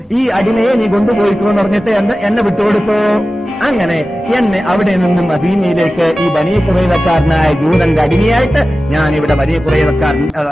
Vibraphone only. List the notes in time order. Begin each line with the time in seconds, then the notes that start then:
0.55 A#4 C#5
0.95 C5 D#5
1.11 C#5 F5
1.49 A#4 C#5
1.88 A#4 D#5
2.49 A#4 C#5
3.05 A#4 C#5
3.66 C5 D#5
4.04 C#5 F5
4.22 D#5 G5
4.62 C5 D#5
5.01 C5 F5
5.62 C5 D#5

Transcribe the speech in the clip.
ഈ അടിമയെ നീ കൊണ്ടുപോയിക്കുമെന്ന് പറഞ്ഞിട്ട് എന്നെ- എന്നെ വിട്ടുകൊടുത്തോ? അങ്ങനെ എന്നെ അവിടെ നിന്നും മദീനയിലേക്ക് ഈ ബനി കുറയിലക്കാരനായ ജൂതന്റെ അടിമയായിട്ട് ഞാൻ ഇവിടെ ബനി കുറയിലക്കാരൻ